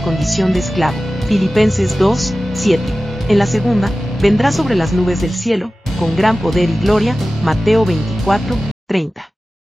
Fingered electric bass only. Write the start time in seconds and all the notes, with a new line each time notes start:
Already playing: F#1
0.21 A1
0.55 B0
1.22 D1
1.55 B0
1.87 F#1
2.22 B0
2.87 D1
3.21 E1
3.87 B0
4.20 D1
4.52 E1
4.87 F#1
5.86 B0
6.53 A1
6.86 D1
7.52 A1
8.19 B0
8.52 D1